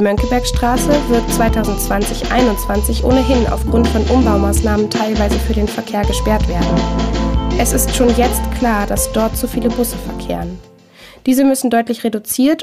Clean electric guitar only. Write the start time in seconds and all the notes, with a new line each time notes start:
0.19 B4
0.92 A4
1.50 A4
1.65 G4
2.38 B4
3.12 A4
3.86 G4
4.22 E4
6.04 B4
6.78 A4
7.36 A4
7.51 G4
8.24 A4
8.98 C5
9.71 B4
10.08 A4